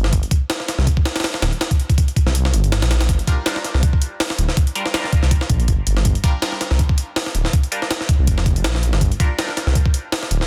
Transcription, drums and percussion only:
0.04 snare
0.13 kick, closed hi-hat
0.23 closed hi-hat
0.31 kick, closed hi-hat
0.50 snare, closed hi-hat
0.60 snare
0.68 snare, closed hi-hat
0.79 snare
0.87 kick, closed hi-hat
0.97 kick
1.05 snare, closed hi-hat
1.16 snare, closed hi-hat
1.20 snare, closed hi-hat
1.24 snare, open hi-hat
1.34 snare
1.42 snare, closed hi-hat
1.53 closed hi-hat
1.61 snare, closed hi-hat
1.71 kick, closed hi-hat
1.80 closed hi-hat
1.90 kick, closed hi-hat
1.98 kick, closed hi-hat
2.08 closed hi-hat
2.16 kick, closed hi-hat
2.27 snare
2.35 closed hi-hat
2.45 snare
2.54 closed hi-hat
2.64 closed hi-hat
2.72 snare, closed hi-hat
2.82 snare, closed hi-hat
2.91 snare, closed hi-hat
3.01 snare, closed hi-hat
3.09 kick, closed hi-hat
3.19 closed hi-hat
3.27 kick, closed hi-hat
3.46 snare, closed hi-hat
3.56 snare
3.64 snare, closed hi-hat
3.75 snare
3.83 kick, closed hi-hat
3.93 kick
4.02 closed hi-hat
4.20 snare, open hi-hat
4.30 snare
4.38 closed hi-hat
4.49 snare
4.57 kick, closed hi-hat
4.67 closed hi-hat
4.75 closed hi-hat
4.86 snare
4.94 snare, closed hi-hat
5.04 snare
5.13 kick, closed hi-hat
5.23 snare
5.31 kick, closed hi-hat
5.41 snare
5.50 kick, closed hi-hat
5.60 closed hi-hat
5.68 kick, closed hi-hat
5.87 closed hi-hat
5.97 snare
6.05 kick, closed hi-hat
6.15 closed hi-hat
6.24 kick, closed hi-hat
6.42 snare, closed hi-hat
6.52 snare
6.61 snare, closed hi-hat
6.71 snare
6.79 kick, closed hi-hat
6.89 kick
6.98 closed hi-hat
7.16 snare, open hi-hat
7.26 snare
7.35 closed hi-hat
7.45 snare
7.53 kick, closed hi-hat
7.63 closed hi-hat
7.72 closed hi-hat
7.82 snare
7.91 snare, closed hi-hat
8.01 snare
8.09 kick, closed hi-hat
8.27 kick, closed hi-hat
8.38 snare
8.46 kick, closed hi-hat
8.56 closed hi-hat
8.64 snare, closed hi-hat
8.75 snare
8.83 closed hi-hat
8.93 snare
9.01 kick, closed hi-hat
9.12 closed hi-hat
9.20 kick, closed hi-hat
9.39 snare, closed hi-hat
9.49 snare
9.57 snare, closed hi-hat
9.67 snare
9.75 kick, closed hi-hat
9.86 kick
9.94 closed hi-hat
10.12 snare, open hi-hat
10.23 snare
10.31 closed hi-hat
10.41 snare

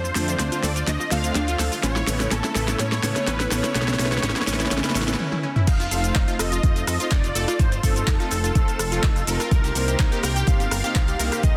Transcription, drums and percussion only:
0.05 shaker
0.15 snare, open hi-hat, shaker
0.28 closed hi-hat, shaker
0.39 snare, closed hi-hat, shaker
0.52 closed hi-hat, shaker
0.63 snare, open hi-hat, shaker
0.76 closed hi-hat, shaker
0.87 snare, closed hi-hat, shaker
1.01 shaker
1.11 snare, open hi-hat, shaker
1.24 closed hi-hat, shaker
1.35 snare, closed hi-hat, shaker
1.48 closed hi-hat, shaker
1.59 snare, open hi-hat, shaker
1.72 open hi-hat, shaker
1.83 snare, closed hi-hat, shaker
1.96 snare, shaker
2.07 snare, open hi-hat, shaker
2.20 snare, closed hi-hat, shaker
2.31 snare, closed hi-hat, shaker
2.44 snare, closed hi-hat, shaker
2.55 snare, open hi-hat, shaker
2.68 snare, closed hi-hat, shaker
2.79 snare, closed hi-hat, shaker
2.92 snare, shaker
3.03 snare, open hi-hat, shaker
3.16 snare, closed hi-hat, shaker
3.27 snare, closed hi-hat, shaker
3.40 snare, closed hi-hat, shaker
3.51 snare, open hi-hat, shaker
3.64 snare, closed hi-hat, shaker
3.75 snare, closed hi-hat, shaker
3.82 snare
3.88 snare, shaker
3.94 snare
3.99 snare, open hi-hat, shaker
4.06 snare
4.12 snare, closed hi-hat, shaker
4.18 snare
4.23 snare, closed hi-hat, shaker
4.30 snare
4.36 snare, closed hi-hat, shaker
4.42 snare
4.47 snare, open hi-hat, shaker
4.54 snare
4.60 snare, closed hi-hat, shaker
4.66 snare
4.71 snare, closed hi-hat, shaker
4.78 snare
4.84 snare, closed hi-hat, shaker
4.90 snare
4.95 snare, open hi-hat, shaker
5.02 snare
5.08 snare, closed hi-hat, shaker
5.14 snare
5.19 high tom
5.32 high tom
5.56 mid tom
5.67 kick, closed hi-hat, crash, shaker
5.80 snare, closed hi-hat, shaker
5.91 closed hi-hat, open hi-hat, shaker
6.03 closed hi-hat, shaker
6.15 kick, snare, clap, closed hi-hat, shaker
6.28 closed hi-hat, shaker
6.39 cross-stick, closed hi-hat, open hi-hat, shaker
6.52 closed hi-hat, shaker
6.63 kick, closed hi-hat, shaker
6.76 closed hi-hat, shaker
6.87 cross-stick, closed hi-hat, open hi-hat, shaker
7.00 snare, closed hi-hat, shaker
7.10 kick, snare, clap, closed hi-hat, shaker
7.24 closed hi-hat, shaker
7.35 closed hi-hat, open hi-hat, shaker
7.48 cross-stick, closed hi-hat, shaker
7.59 kick, closed hi-hat, shaker
7.72 closed hi-hat, shaker
7.83 kick, closed hi-hat, open hi-hat, shaker
7.96 closed hi-hat, shaker
8.07 kick, snare, clap, closed hi-hat, shaker
8.19 snare, closed hi-hat, shaker
8.31 closed hi-hat, open hi-hat, shaker
8.44 closed hi-hat, shaker
8.55 kick, closed hi-hat, shaker
8.68 closed hi-hat, shaker
8.79 cross-stick, closed hi-hat, open hi-hat, shaker
8.92 snare, closed hi-hat, shaker
9.03 kick, snare, clap, closed hi-hat, shaker
9.16 closed hi-hat, shaker
9.27 closed hi-hat, open hi-hat, shaker
9.40 cross-stick, closed hi-hat, shaker
9.51 kick, closed hi-hat, shaker
9.64 snare, closed hi-hat, shaker
9.75 closed hi-hat, open hi-hat, shaker
9.88 closed hi-hat, shaker
9.99 kick, snare, clap, closed hi-hat, shaker
10.12 closed hi-hat, shaker
10.23 cross-stick, closed hi-hat, open hi-hat, shaker
10.36 closed hi-hat, shaker
10.47 kick, closed hi-hat, shaker
10.60 closed hi-hat, shaker
10.71 cross-stick, closed hi-hat, open hi-hat, shaker
10.84 snare, closed hi-hat, shaker
10.95 kick, snare, clap, closed hi-hat, shaker
11.08 closed hi-hat, shaker
11.20 closed hi-hat, open hi-hat, shaker
11.32 cross-stick, closed hi-hat, shaker
11.43 kick, closed hi-hat, shaker

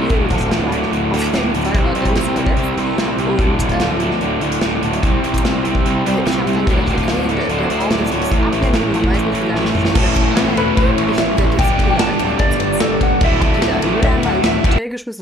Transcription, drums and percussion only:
0.09 kick, closed hi-hat
0.30 kick, closed hi-hat
0.41 kick, closed hi-hat
0.51 snare, closed hi-hat
0.72 closed hi-hat
0.83 snare
0.93 closed hi-hat
1.14 closed hi-hat
1.24 closed hi-hat
1.34 snare, closed hi-hat
1.54 closed hi-hat
1.65 closed hi-hat
1.75 kick, closed hi-hat
1.95 closed hi-hat
2.05 kick, closed hi-hat
2.15 snare, closed hi-hat
2.36 closed hi-hat
2.46 kick
2.57 closed hi-hat
2.78 closed hi-hat
2.98 snare, closed hi-hat
3.18 closed hi-hat
3.39 kick, closed hi-hat
3.59 kick, closed hi-hat
3.69 kick, closed hi-hat
3.80 snare, closed hi-hat
4.00 closed hi-hat
4.11 snare
4.21 closed hi-hat
4.41 closed hi-hat
4.52 closed hi-hat
4.61 snare, closed hi-hat
4.83 closed hi-hat
4.93 closed hi-hat
5.03 kick, closed hi-hat
5.24 closed hi-hat
5.34 kick, closed hi-hat
5.45 snare, closed hi-hat
5.65 closed hi-hat
5.75 kick
5.86 closed hi-hat
6.06 closed hi-hat
6.27 snare, closed hi-hat
6.47 closed hi-hat
6.67 kick, closed hi-hat
6.88 kick, closed hi-hat
6.98 kick, closed hi-hat
7.08 snare, closed hi-hat
7.29 closed hi-hat
7.40 snare
7.49 closed hi-hat
7.70 closed hi-hat
7.80 closed hi-hat
7.90 snare, closed hi-hat
8.11 closed hi-hat
8.22 closed hi-hat
8.32 kick, closed hi-hat
8.53 closed hi-hat
8.63 kick, closed hi-hat
8.73 snare, closed hi-hat
8.94 closed hi-hat
9.04 kick
9.14 closed hi-hat
9.35 closed hi-hat
9.55 snare
9.65 snare
9.75 mid tom
9.85 snare
9.95 kick, crash
10.16 kick, ride
10.37 snare, ride
10.57 ride
10.77 kick, ride
10.98 ride
11.18 snare, ride
11.38 kick, ride
11.59 kick, ride
11.79 kick, ride
11.99 snare, ride
12.10 snare
12.19 ride
12.39 kick, ride
12.60 ride
12.80 snare, ride
13.01 kick, ride
13.21 kick, crash
13.42 kick, ride
13.62 snare, ride
13.72 snare
13.82 ride
14.02 kick, ride
14.23 ride
14.44 snare, ride
14.64 kick, ride

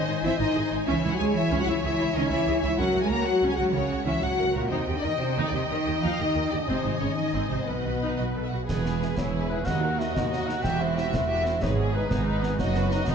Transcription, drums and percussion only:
8.69 concert bass drum, snare, crash
8.86 snare
9.02 snare
9.18 concert bass drum, snare
9.67 concert bass drum, snare
10.00 snare
10.16 concert bass drum, snare
10.33 snare
10.49 snare
10.64 concert bass drum, snare
10.98 snare
11.14 concert bass drum, snare
11.46 snare
11.63 concert bass drum, snare
12.11 concert bass drum, snare
12.43 snare
12.59 concert bass drum, snare
12.75 snare
12.91 snare
13.08 concert bass drum, snare

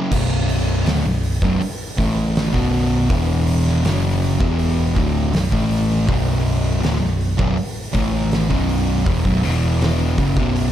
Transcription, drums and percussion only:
0.12 kick, crash
0.49 open hi-hat
0.86 snare, open hi-hat
1.23 open hi-hat
1.42 kick
1.61 open hi-hat
1.98 kick, open hi-hat
2.36 snare, open hi-hat
2.54 kick
2.72 open hi-hat
3.10 kick, open hi-hat
3.47 open hi-hat
3.67 snare
3.84 snare, open hi-hat
4.22 open hi-hat
4.40 kick
4.59 open hi-hat
4.96 kick, open hi-hat
5.33 snare, open hi-hat
5.52 kick
5.71 open hi-hat
6.09 kick, open hi-hat
6.46 open hi-hat
6.83 snare, open hi-hat
7.03 snare
7.21 open hi-hat
7.39 kick
7.58 open hi-hat
7.94 kick, open hi-hat
8.32 snare, open hi-hat
8.51 kick
8.69 open hi-hat
9.06 kick, open hi-hat
9.25 kick
9.44 open hi-hat
9.81 snare, open hi-hat
10.18 kick, open hi-hat
10.37 kick
10.56 open hi-hat

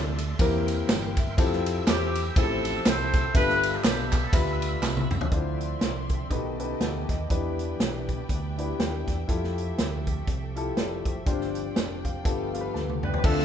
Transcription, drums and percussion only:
0.18 ride bell, tambourine
0.39 kick, ride bell, tambourine
0.68 ride bell, tambourine
0.89 snare, clap, ride bell, tambourine
1.17 kick, ride bell, tambourine
1.38 kick, ride bell, tambourine
1.53 snare
1.66 ride bell, tambourine
1.87 snare, clap, ride bell, tambourine
2.15 ride bell, tambourine
2.36 kick, ride bell, tambourine
2.65 ride bell, tambourine
2.85 snare, clap, ride bell, tambourine
3.13 kick, snare, ride bell, tambourine
3.35 kick, ride bell, tambourine
3.49 snare
3.63 ride bell, tambourine
3.84 snare, clap, ride bell, tambourine
4.12 kick, clap, ride bell, tambourine
4.33 kick, ride bell, tambourine
4.62 ride bell, tambourine
4.82 snare, clap, tambourine
4.97 high tom
5.11 mid tom, tambourine
5.21 floor tom
5.32 kick, closed hi-hat
5.60 closed hi-hat
5.81 snare, closed hi-hat
6.09 kick, closed hi-hat
6.30 kick, closed hi-hat
6.60 closed hi-hat
6.80 snare, closed hi-hat
7.09 kick, snare, closed hi-hat
7.30 kick, closed hi-hat
7.59 closed hi-hat
7.80 snare, closed hi-hat
8.09 kick, closed hi-hat
8.29 kick, closed hi-hat
8.58 closed hi-hat
8.80 snare, closed hi-hat
9.08 kick, snare, closed hi-hat
9.29 kick, closed hi-hat
9.44 snare
9.58 closed hi-hat
9.78 snare, closed hi-hat
10.07 kick, closed hi-hat
10.27 kick, closed hi-hat
10.56 closed hi-hat
10.77 snare, closed hi-hat
11.05 kick, closed hi-hat
11.26 kick, closed hi-hat
11.41 snare
11.55 closed hi-hat
11.76 snare, closed hi-hat
12.05 kick, closed hi-hat
12.25 kick, closed hi-hat
12.54 closed hi-hat
12.75 snare
12.89 high tom
13.03 mid tom
13.14 floor tom
13.24 kick, crash
13.39 snare

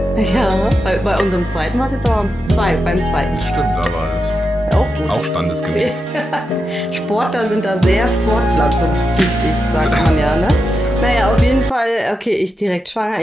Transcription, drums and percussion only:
0.71 kick, closed hi-hat
1.17 cross-stick, closed hi-hat
2.06 kick, closed hi-hat
2.50 kick, closed hi-hat
3.39 closed hi-hat
3.83 cross-stick, closed hi-hat
4.71 kick, closed hi-hat
7.83 kick, closed hi-hat
8.72 closed hi-hat
9.17 snare, closed hi-hat
10.05 kick, closed hi-hat
10.50 kick, closed hi-hat
11.38 kick, closed hi-hat

